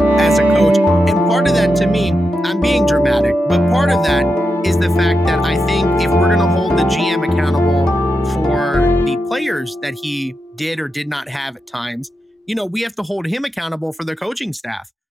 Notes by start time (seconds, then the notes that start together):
Already playing: E4 A4
0.00 C2 A3 D4
0.58 G3 E4
0.84 F2 A4 A5
0.89 F3 C6
0.94 D6
1.16 F4
1.46 C2
1.74 F4
2.04 F2
2.33 E4
2.62 C2 D4
3.20 E4
3.50 F2 F3 A3 F4 A4
3.88 G5
3.92 B5
4.08 C2 F4
4.37 E4
4.66 F2
4.95 F4
5.25 C2 G4
5.83 F4
6.12 F2 F4
6.70 C2 F4
6.79 G5
6.99 E4
7.28 F2
7.57 F4
7.87 C2 G4
8.44 F4
8.74 F1 E3 A3 F4 F5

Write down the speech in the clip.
as a coach, and part of that to me, I'm being dramatic, but part of that is the fact that I think if we're going to hold the GM accountable for the players that he did or did not have at times, you know, we have to hold him accountable for the coaching staff.